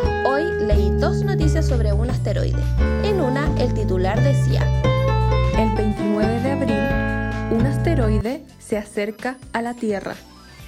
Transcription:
0.03 upright bass E2, steel-string acoustic guitar E2 G#4
0.71 upright bass D2, steel-string acoustic guitar E3
1.41 upright bass C#2, steel-string acoustic guitar E2 D4
2.09 upright bass B1, steel-string acoustic guitar E3
2.53 steel-string acoustic guitar D4
2.77 upright bass D2, steel-string acoustic guitar D3 D4 F#4 A4 C5
3.22 steel-string acoustic guitar A4
3.46 upright bass A1, steel-string acoustic guitar D4
4.14 upright bass C2, steel-string acoustic guitar A2 D5
4.60 steel-string acoustic guitar A4 D5
4.84 upright bass B1, steel-string acoustic guitar D4 C5
5.08 steel-string acoustic guitar A4
5.28 steel-string acoustic guitar F#4 C5
5.53 upright bass A1, steel-string acoustic guitar A2 A4
5.76 steel-string acoustic guitar G4
5.95 steel-string acoustic guitar A3 E4, muted upright bass stroke
6.21 upright bass G1, steel-string acoustic guitar E3 G4
6.45 steel-string acoustic guitar E4
6.68 steel-string acoustic guitar C#4
6.90 upright bass A1, steel-string acoustic guitar E2 A3
7.33 steel-string acoustic guitar A3
7.59 upright bass B1, steel-string acoustic guitar E3
8.02 steel-string acoustic guitar A3

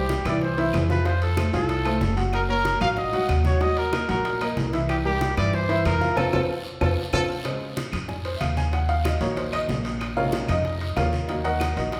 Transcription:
Already playing: upright bass C2, grand piano G3 G4 C5, trumpet G4
0.09 high bongo, high conga, high timbale, short guiro
0.25 upright bass C2, grand piano E3 E4 E5, trumpet D5, high conga, low conga, high timbale, short guiro, claves
0.41 trumpet C5, high bongo, high conga, long guiro
0.57 grand piano E3 E4 E5, high bongo, high conga, high timbale
0.73 upright bass F2, high bongo, low bongo, high conga, high timbale, low timbale, short guiro, claves
0.89 grand piano F3 F4 F5, trumpet B4, high bongo, high conga, short guiro
1.05 grand piano F3 F4 F5, trumpet C5, high bongo, high conga, high timbale, long guiro
1.21 trumpet A4, high bongo, high conga, high timbale
1.37 grand piano A3 A4 C5, high bongo, high conga, high timbale, short guiro, claves
1.53 upright bass C2, grand piano F3 F4 F5, trumpet A4, high timbale, short guiro
1.69 high bongo, high conga, high timbale, long guiro
1.85 grand piano A3 A4 C5, high bongo, high conga, high timbale, claves
2.01 upright bass F#1, high bongo, low bongo, high conga, low timbale, short guiro
2.16 grand piano F#3 F#4 F#5, high timbale, short guiro
2.33 trumpet A#4, high bongo, high conga, high timbale, long guiro, claves
2.49 grand piano A#3 A#4 C#5, trumpet A#4, high bongo, high conga
2.65 high bongo, high conga, high timbale, short guiro
2.80 upright bass A#1, grand piano F#3 F#4 F#5, trumpet F5, high conga, low conga, high timbale, short guiro, claves
2.97 trumpet D#5, high bongo, high conga, low conga, long guiro
3.13 grand piano F#3 F#4 F#5, high bongo, high conga, high timbale
3.29 upright bass D#2, high bongo, low bongo, high conga, high timbale, short guiro, claves
3.44 grand piano F#3 F#4 F#5, trumpet C#5, high bongo, high conga, short guiro
3.61 grand piano F#3 F#4 F#5, trumpet D#5, high bongo, high conga, high timbale, long guiro
3.77 trumpet A#4, high bongo, high conga, high timbale
3.93 grand piano A#3 A#4 D#5, high bongo, high conga, high timbale, short guiro, claves
4.08 upright bass A#1, grand piano F#3 F#4 F#5, trumpet A#4, high timbale, short guiro
4.25 high bongo, high conga, high timbale, long guiro
4.41 grand piano A#3 A#4 D#5, high bongo, high conga, high timbale, claves
4.57 upright bass C2, high bongo, low bongo, high conga, low timbale, short guiro
4.73 grand piano E3 E4 E5, high conga, high timbale, short guiro
4.89 trumpet G4, high bongo, high conga, high timbale, long guiro, claves
5.05 grand piano G3 G4 A#4, trumpet G4, high bongo, high conga
5.21 high bongo, high conga, high timbale, short guiro
5.37 upright bass G2, grand piano E3 E4 E5, trumpet D5, high conga, low conga, high timbale, short guiro, claves
5.53 trumpet C5, high bongo, high conga, long guiro
5.69 grand piano E3 E4 E5, high bongo, high conga, high timbale
5.85 upright bass F2, trumpet A#4, high bongo, low bongo, high conga, high timbale, low timbale, short guiro, claves
6.01 grand piano F3 F4 F5, high bongo, high conga, short guiro
6.17 upright bass F2, grand piano C4 F4 A4, trumpet A4, high bongo, high conga, high timbale, long guiro, claves
6.33 upright bass F2, grand piano C4 F4 A4, trumpet A4, high bongo, high conga, high timbale, long guiro, claves
6.81 upright bass F2, grand piano C4 F4 A4, trumpet A4, high bongo, high conga, high timbale, long guiro, claves
7.13 upright bass F2, grand piano C4 F4 A4, trumpet A4, high bongo, high conga, high timbale, long guiro, claves
7.44 grand piano C#3 G#3 C4, high bongo, high conga, high timbale, long guiro, claves
7.61 high bongo, high conga
7.77 high bongo, high conga, high timbale, short guiro
7.92 upright bass F2, high conga, low conga, high timbale, short guiro, claves
8.08 grand piano G#5, high bongo, high conga, low conga, long guiro
8.25 grand piano C5, high bongo, high conga, high timbale
8.36 grand piano E5
8.41 upright bass D#2, grand piano F5, high bongo, low bongo, high conga, high timbale, short guiro, claves
8.57 grand piano G#5, high bongo, high conga, short guiro
8.73 grand piano F#5, high bongo, high conga, high timbale, long guiro
8.89 grand piano F5, high bongo, high conga, high timbale
9.04 grand piano D#5, high bongo, high conga, high timbale, short guiro, claves
9.21 upright bass A#1, grand piano D#3 F#3 A#3 C#5, high timbale, short guiro
9.37 grand piano C5, high bongo, high conga, high timbale, long guiro
9.53 grand piano D#5, high bongo, high conga, high timbale, claves
9.69 upright bass A#1, high bongo, low bongo, high conga, low timbale, short guiro
9.85 high timbale, short guiro
10.01 high bongo, high conga, high timbale, long guiro, claves
10.16 grand piano C3 C#3 G#3 F4 A#4 C#5 F5, high bongo, high conga
10.32 high bongo, high conga, high timbale, short guiro
10.48 upright bass F2, grand piano D#4 D#5, high conga, low conga, high timbale, short guiro, claves
10.65 high bongo, high conga, long guiro
10.81 high bongo, high conga, high timbale
10.96 upright bass D#2, grand piano F4 A#4 C#5 F5, high bongo, low bongo, high conga, high timbale, low timbale, short guiro, claves
11.12 high bongo, high conga, short guiro
11.28 grand piano D#3 F#3 A#3, high bongo, high conga, high timbale, long guiro
11.44 grand piano F#4 A#4 D#5 F#5, high bongo, high conga, high timbale
11.60 high bongo, high conga, high timbale, short guiro, claves
11.77 upright bass A#1, grand piano D#4 F#4 A#4 D#5, high timbale, short guiro
11.92 high bongo, high conga, high timbale, long guiro

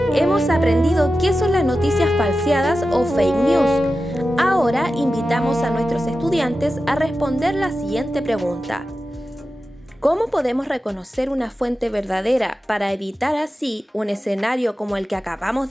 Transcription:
Already playing: harp B1 F#2 F#3 F#4, french horn B4
0.08 harp B3, french horn D4
0.28 harp F#3
0.48 harp E1 E2, french horn E4
0.70 harp B3
0.91 harp G3, french horn F#4
1.11 harp B2
1.32 harp B3
1.53 harp G3
1.74 harp F2, french horn G#4
1.96 harp B3
2.17 harp G#3
2.39 harp F3
2.63 harp B3, french horn F4
2.86 harp G#3
3.10 harp F#1 F#2, french horn C#4
3.36 harp A#3
3.60 harp E3
3.86 harp C#3
4.11 harp A#3, french horn B3
4.38 harp E3
4.63 harp D3, french horn A#3
4.94 harp A#3
5.25 harp E3
5.56 harp A#3
5.90 harp E3
6.21 harp C#3
6.50 harp B1 F#2, french horn D4
8.38 harp F#4 B4
8.42 harp D5

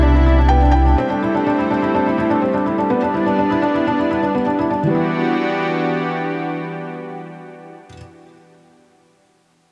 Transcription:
Already playing: sub bass C2, analog synth pad B2 C3 G3 D4 E4
0.02 felt piano D4
0.15 felt piano E4
0.26 felt piano E4
0.38 felt piano D4
0.48 felt piano B3 G5
0.62 felt piano D4
0.71 felt piano E4 G5
0.86 felt piano D4
0.98 analog synth pad A3 C4, felt piano C4
1.10 felt piano D4
1.23 felt piano E4
1.35 felt piano D4
1.46 felt piano D4
1.59 felt piano E4
1.70 felt piano D4
1.82 felt piano E4
1.95 felt piano D4
2.06 felt piano E4
2.18 felt piano E4
2.30 felt piano D4
2.42 felt piano C4
2.54 felt piano D4
2.66 felt piano E4
2.78 felt piano D4
2.90 analog synth pad B3 D4, felt piano B3
3.02 felt piano D4
3.14 felt piano E4
3.26 felt piano D4
3.39 felt piano D4
3.50 felt piano E4
3.62 felt piano D4
3.75 felt piano E4
3.87 felt piano D4
3.99 felt piano E4
4.11 felt piano E4
4.23 felt piano D4
4.34 felt piano B3
4.46 felt piano D4
4.59 felt piano E4
4.70 felt piano D4
4.82 analog synth pad E3 B3 D4 F#4 G4, felt piano E3
4.87 felt piano G3 B3
4.95 felt piano E4

